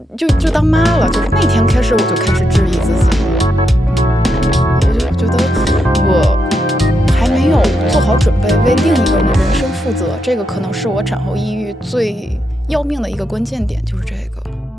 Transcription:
0.29 wobble bass F#1, analog synth pad A3 E4 F#4 C#5, tonewheel organ E4 F#4 A4 C#5, ambient pad E4, kick, closed hi-hat
0.47 closed hi-hat
0.57 fingered electric bass A1
0.75 tonewheel organ E4 F#4 A4 C#5
0.81 ambient pad A4 F#5
0.85 snare, closed hi-hat
1.03 wobble bass E1
1.13 wobble bass F#1, tonewheel organ E4 F#4 A4 C#5, cross-stick, closed hi-hat, tambourine
1.32 fingered electric bass F#1, tonewheel organ E4 F#4 A4 C#5
1.42 closed hi-hat
1.70 kick, closed hi-hat
1.99 snare, closed hi-hat
2.16 closed hi-hat
2.27 fingered electric bass E1, tonewheel organ E4 F#4 A4 F#5, closed hi-hat, tambourine
2.55 wobble bass A1, tonewheel organ E4 F#4 A4 C#5, kick, closed hi-hat
2.73 closed hi-hat
3.01 tonewheel organ E4 F#4 A4 B4, kick
3.12 snare, closed hi-hat
3.40 fingered electric bass F#1, tonewheel organ E4 F#4 A4 C#5, closed hi-hat, tambourine
3.58 tonewheel organ E4 F#4 A4 C#5
3.68 fingered electric bass B1, kick, closed hi-hat
3.97 tonewheel organ E4 F#4 A4 C#5, closed hi-hat
4.25 wobble bass E1, snare, closed hi-hat
4.34 cross-stick
4.43 closed hi-hat
4.53 fingered electric bass E1, closed hi-hat, tambourine
4.82 wobble bass C#2, analog synth pad G3 D#4 F4 C5, tonewheel organ D#4 F4 G4 C5, ambient pad D#4, kick, closed hi-hat
4.99 ambient pad C5, closed hi-hat
5.08 fingered electric bass F2, ambient pad G5
5.28 tonewheel organ D#4 F4 G4 C5
5.39 snare, closed hi-hat
5.54 wobble bass G#1, ambient pad F5
5.67 wobble bass C#2, tonewheel organ D#4 F4 G4 C5, cross-stick, closed hi-hat, tambourine
5.85 fingered electric bass C#2, tonewheel organ D#4 F4 G4 C5
5.95 closed hi-hat
6.23 kick, closed hi-hat
6.51 snare, closed hi-hat
6.69 closed hi-hat
6.79 fingered electric bass G#1, tonewheel organ D#4 F4 G4 D#5, closed hi-hat, tambourine
7.08 wobble bass F2, tonewheel organ D#4 F4 G4 C5, analog synth pad A#4, kick, closed hi-hat
7.26 closed hi-hat
7.54 tonewheel organ D#4 F4 G4 A#4, kick
7.64 snare, closed hi-hat
7.93 fingered electric bass C#2, tonewheel organ D#4 F4 G4 C5, closed hi-hat, tambourine
8.12 tonewheel organ D#4 F4 G4 C5
8.21 kick, closed hi-hat
8.49 fingered electric bass G#1, tonewheel organ D#4 F4 G4 C5, closed hi-hat
8.67 wobble bass F2
8.78 snare, closed hi-hat
8.96 cross-stick, closed hi-hat
9.06 wobble bass G#1, closed hi-hat, tambourine
9.34 wobble bass F#1, tonewheel organ E4 F#4 A4 C#5, ambient pad E4, kick, floor tom, crash
9.45 ambient pad A4
9.55 ambient pad F#5

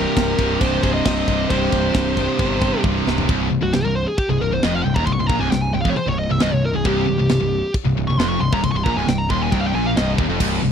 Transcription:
Already playing: distorted electric guitar C2 G2 C3, lead electric guitar G4 A#4
0.17 picked electric bass C1, kick, snare, crash
0.37 picked electric bass C1, distorted electric guitar G2 C3, kick, crash
0.41 distorted electric guitar C2
0.59 picked electric bass C1, distorted electric guitar C2 G2 C3, lead electric guitar G4 C5, kick, crash
0.83 picked electric bass C1, lead electric guitar G#4 C5, kick, crash
0.93 lead electric guitar C5 D#5
1.04 picked electric bass C1, distorted electric guitar C2 G2, lead electric guitar C5 D#5, kick, snare, crash
1.08 distorted electric guitar C3
1.27 picked electric bass C1, kick, crash
1.50 picked electric bass C1, distorted electric guitar C2 G2, lead electric guitar G4 C5, kick, crash
1.54 distorted electric guitar C3
1.72 picked electric bass C1, kick, crash
1.94 picked electric bass C1, kick, snare, crash
2.17 distorted electric guitar G2 C3, kick, crash
2.21 distorted electric guitar C2
2.38 picked electric bass G1, distorted electric guitar C2 G2 C3, kick, crash
2.61 kick, crash
2.83 picked electric bass C1, distorted electric guitar C2 G2, kick, high tom
2.88 distorted electric guitar C3
3.07 picked electric bass C1, snare
3.18 floor tom
3.28 picked electric bass C1, distorted electric guitar C2, kick, china
3.51 picked electric bass C1, distorted electric guitar C2
3.62 picked electric bass C1, distorted electric guitar C2, lead electric guitar F#4
3.73 picked electric bass C1, distorted electric guitar C2, lead electric guitar G4, snare, china
3.84 picked electric bass C1, distorted electric guitar C2, lead electric guitar A#4
3.95 lead electric guitar C5
4.07 lead electric guitar G#4
4.18 lead electric guitar G4, kick, china
4.29 picked electric bass C1, distorted electric guitar C2, lead electric guitar G#4
4.41 picked electric bass C1, distorted electric guitar C2, lead electric guitar A#4
4.52 picked electric bass C1, distorted electric guitar C2, lead electric guitar C5
4.62 picked electric bass F1, distorted electric guitar F2, lead electric guitar D#5, snare, china
4.75 lead electric guitar F5
4.84 picked electric bass C1, distorted electric guitar C2, lead electric guitar G5
4.94 picked electric bass D#1, lead electric guitar A#5, kick
4.99 distorted electric guitar D#2
5.06 picked electric bass C1, lead electric guitar C6, kick, china
5.10 distorted electric guitar C2, lead electric guitar C#6
5.18 picked electric bass C1, distorted electric guitar C2, lead electric guitar C6
5.28 picked electric bass A#1, distorted electric guitar A#2, lead electric guitar A#5, kick
5.39 picked electric bass C1, distorted electric guitar C2, lead electric guitar G#5
5.51 picked electric bass C1, distorted electric guitar C2, lead electric guitar G5, snare, china
5.62 lead electric guitar G#5
5.73 picked electric bass C1, distorted electric guitar C2, lead electric guitar G5
5.81 picked electric bass F1, lead electric guitar F5, kick
5.86 distorted electric guitar F2, lead electric guitar C#5
5.96 lead electric guitar C5, muted picked electric bass stroke, muted distorted electric guitar stroke, china
6.07 picked electric bass C1, distorted electric guitar C2, lead electric guitar C#5
6.19 lead electric guitar D#5
6.30 picked electric bass C1, distorted electric guitar C2, lead electric guitar E5
6.40 picked electric bass C1, distorted electric guitar C2, lead electric guitar D#5, snare, china
6.52 picked electric bass C1, distorted electric guitar C2, lead electric guitar C#5
6.65 lead electric guitar A#4
6.75 picked electric bass C1, distorted electric guitar C2, lead electric guitar G#4
6.84 picked electric bass C1, distorted electric guitar C2, lead electric guitar G4, kick, china
7.08 picked electric bass C1, distorted electric guitar C2
7.18 picked electric bass C1, distorted electric guitar C2
7.29 picked electric bass C1, distorted electric guitar C2, snare, china
7.41 picked electric bass C1, distorted electric guitar C2
7.74 kick, china
7.84 picked electric bass C1, distorted electric guitar C2
7.96 picked electric bass C1, distorted electric guitar C2
8.07 picked electric bass C1, distorted electric guitar C2, lead electric guitar C#6
8.18 picked electric bass F1, distorted electric guitar F2, lead electric guitar C6, snare, china
8.29 lead electric guitar C#6
8.40 picked electric bass C1, distorted electric guitar C2, lead electric guitar C6
8.53 picked electric bass D#1, distorted electric guitar D#2, lead electric guitar A#5, kick
8.63 picked electric bass C1, distorted electric guitar C2, lead electric guitar C6, kick, china
8.72 picked electric bass C1, distorted electric guitar C2, lead electric guitar C#6
8.77 lead electric guitar C6
8.84 picked electric bass A#1, distorted electric guitar A#2, lead electric guitar A#5, kick
8.95 picked electric bass C1, distorted electric guitar C2, lead electric guitar G#5
9.07 picked electric bass C1, distorted electric guitar C2, lead electric guitar G5, snare, china
9.18 lead electric guitar A#5
9.30 picked electric bass D#1, distorted electric guitar D#2, lead electric guitar C6, kick
9.42 lead electric guitar G#5
9.51 picked electric bass C1, distorted electric guitar C2, lead electric guitar G5, kick, china
9.61 lead electric guitar F5
9.67 lead electric guitar G5
9.74 picked electric bass A#1, distorted electric guitar A#2, lead electric guitar G#5
9.86 lead electric guitar F5
9.95 picked electric bass C1, distorted electric guitar C2, lead electric guitar D#5, snare, china
10.18 picked electric bass D#1, distorted electric guitar D#2, kick
10.29 picked electric bass F1, distorted electric guitar F2
10.40 picked electric bass C1, distorted electric guitar C2, kick, crash, china
10.62 picked electric bass C1, distorted electric guitar C2

